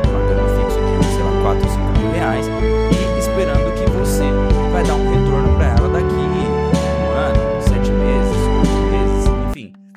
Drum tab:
RD |--x-x-x-x-x-|x-x-x---x---|x-x-x-------|x-x-x-x-x-x-|
SD |------o-----|------o-----|----o-o-----|------o-----|
T1 |------------|------------|--------o---|------------|
T2 |------------|------------|----------o-|------------|
FT |------------|------------|-----------o|------------|
BD |o---------o-|o---------o-|o---o-------|o---------o-|

RD |--x-x-x-x-x-|
SD |----o-o-----|
T1 |------------|
T2 |------------|
FT |------------|
BD |o---------o-|